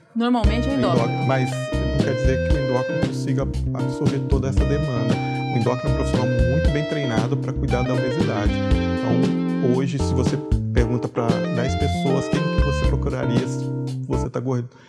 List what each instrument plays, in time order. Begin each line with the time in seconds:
0.44 fingered electric bass C2, tine electric piano D4 E4 A#4, overdriven electric guitar D#5, kick, closed hi-hat
0.70 closed hi-hat
0.83 fingered electric bass C3, tine electric piano D4 E4 A#4
0.96 snare, closed hi-hat
1.00 overdriven electric guitar G5
1.21 closed hi-hat
1.47 closed hi-hat
1.52 overdriven electric guitar D#5
1.72 fingered electric bass C2, tine electric piano D4 E4 A#4, closed hi-hat
1.99 fingered electric bass A2, snare, closed hi-hat
2.04 overdriven electric guitar C5
2.24 fingered electric bass E2, kick, closed hi-hat
2.49 tine electric piano D4 E4 A#4, kick, closed hi-hat
2.55 overdriven electric guitar C5
2.76 closed hi-hat
2.89 tine electric piano D4 E4 A#4
3.02 fingered electric bass C3, snare, closed hi-hat
3.28 closed hi-hat
3.41 fingered electric bass C2
3.54 fingered electric bass C2, closed hi-hat
3.66 fingered electric bass C3
3.79 tine electric piano D4 E4 A#4, closed hi-hat
3.92 muted fingered electric bass stroke
4.05 fingered electric bass C3, snare, closed hi-hat
4.32 fingered electric bass G2, kick, closed hi-hat
4.45 fingered electric bass G2
4.57 fingered electric bass C2, tine electric piano D4 E4 A#4, kick, closed hi-hat
4.61 overdriven electric guitar D#5
4.83 closed hi-hat
4.96 fingered electric bass C3, tine electric piano D4 E4 A#4
5.09 snare, closed hi-hat
5.14 overdriven electric guitar G5
5.35 closed hi-hat
5.61 closed hi-hat
5.66 overdriven electric guitar D#5
5.86 fingered electric bass C2, tine electric piano D4 E4 A#4, closed hi-hat
6.13 fingered electric bass A2, snare, closed hi-hat
6.17 overdriven electric guitar C5
6.39 fingered electric bass E2, kick, closed hi-hat
6.64 tine electric piano D4 E4 A#4, overdriven electric guitar E5, kick, closed hi-hat
6.91 closed hi-hat
7.03 tine electric piano D4 E4 A#4
7.16 fingered electric bass C3, snare, closed hi-hat
7.42 closed hi-hat
7.56 fingered electric bass C2
7.68 fingered electric bass C2, overdriven electric guitar G5, closed hi-hat
7.81 fingered electric bass C3
7.86 overdriven electric guitar D#5
7.93 tine electric piano D4 E4 A#4, closed hi-hat
7.98 overdriven electric guitar C5
8.07 muted fingered electric bass stroke
8.11 overdriven electric guitar A#4
8.20 fingered electric bass A2, snare, closed hi-hat
8.24 overdriven electric guitar G4
8.36 overdriven electric guitar D#4
8.45 fingered electric bass G2, overdriven electric guitar C4, kick, closed hi-hat
8.70 fingered electric bass F2, tine electric piano D#4 G4 A4, kick, closed hi-hat
8.75 overdriven electric guitar C4
8.97 closed hi-hat
9.10 fingered electric bass F3, tine electric piano D#4 G4 A4
9.22 snare, closed hi-hat
9.48 closed hi-hat
9.74 closed hi-hat
9.99 fingered electric bass F2, tine electric piano D#4 G4 A4, closed hi-hat
10.25 fingered electric bass D3, snare, closed hi-hat
10.51 fingered electric bass A2, kick, closed hi-hat
10.77 tine electric piano D#4 G4 A4, kick, closed hi-hat
11.04 closed hi-hat
11.16 tine electric piano D#4 G4 A4
11.28 fingered electric bass F3, overdriven electric guitar C5, snare, closed hi-hat
11.44 overdriven electric guitar D#5
11.55 overdriven electric guitar F5, closed hi-hat
11.68 fingered electric bass F2
11.80 fingered electric bass F2, closed hi-hat
11.94 fingered electric bass F3
12.06 tine electric piano D#4 G4 A4, closed hi-hat
12.10 overdriven electric guitar D#5
12.20 muted fingered electric bass stroke
12.32 fingered electric bass F3, snare, closed hi-hat
12.37 overdriven electric guitar C5
12.58 fingered electric bass C2, kick, closed hi-hat
12.62 overdriven electric guitar C5
12.71 fingered electric bass D2
12.84 fingered electric bass C2, tine electric piano D4 E4 A#4, kick, closed hi-hat
13.10 closed hi-hat
13.23 fingered electric bass C3, tine electric piano D4 E4 A#4
13.36 snare, closed hi-hat
13.62 closed hi-hat
13.87 closed hi-hat
14.12 fingered electric bass C2, tine electric piano D4 E4 A4, closed hi-hat